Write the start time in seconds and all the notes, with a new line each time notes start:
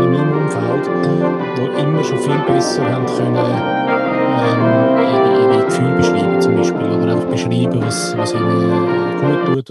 Already playing: F2 F4 D5
0.13 F3 D4 F4 C5
0.32 A#1 F4 G4 A#4 D5, concert bass drum, snare
0.50 F3 D4 F4
0.67 F3 D4 F4 C5
0.85 F2 F4 D5, concert bass drum, snare
1.03 F3 D4 F4
1.21 F3 D4 F4 C5
1.38 B1 F4 B4 D5, concert bass drum, snare, crash
1.57 G3 D4 F4
1.74 F3 G3 D4 F4 D5, snare
1.92 B1 F4 B4 D5, concert bass drum, snare
2.10 G3 D4 F4
2.28 F3 G3 D4 F4 A4
2.45 B1 F4 G4 D5, concert bass drum, snare
2.63 G3 D4 D#4 F4
2.81 F3 G3 D4 F4
3.00 B1 B3, concert bass drum, snare
3.17 G3 D4 D#4 F4
3.35 F3 G3 D4 F4
3.52 C2 A#3 C4 D#4 A#4 G5, concert bass drum, snare, crash
3.87 D#3 A#3 F5, snare
4.06 C2 A#3 C4 D#4 A#4 D#5, concert bass drum, snare
4.42 D#3 A#3 D5
4.59 C2 A#3 C4 E4 A#4 C5, concert bass drum, snare
4.95 E3 A#3 E5
5.12 C2 G4 D5, concert bass drum, snare
5.31 C5
5.49 E3 A#3 E5
5.66 F2 A#3 D4 F4 A#4 F5, concert bass drum, snare, crash
6.02 D3 A#3, snare
6.19 F2 G4, concert bass drum, snare
6.55 D3 A#3 F4
6.74 F2 A3 C4 D#4 F4 A4, concert bass drum, snare
7.09 F3 A3 D4
7.28 F2 C4, concert bass drum, snare
7.62 F3 A3 D4
7.80 A#1 F4 D5 F5, concert bass drum, snare, crash
7.98 A#3 D4 F4
8.16 F3 A#3 D4 F4 D#5, snare
8.34 F2 D5, concert bass drum, snare
8.52 A#3 D4 F4
8.69 F3 A#3 D4 F4 C5
8.87 A#1 A#4, concert bass drum, snare
9.06 A#3 D4 F4
9.23 F3 A#3 D4 F4 C5
9.41 F2 D5, concert bass drum, snare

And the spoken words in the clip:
bisschen in meinem Umfeld, die immer schon viel besser haben können, ähm, ihre, ihre Gefühle beschreiben zum Beispiel oder einfach beschreiben, was, was ihnen gut tut,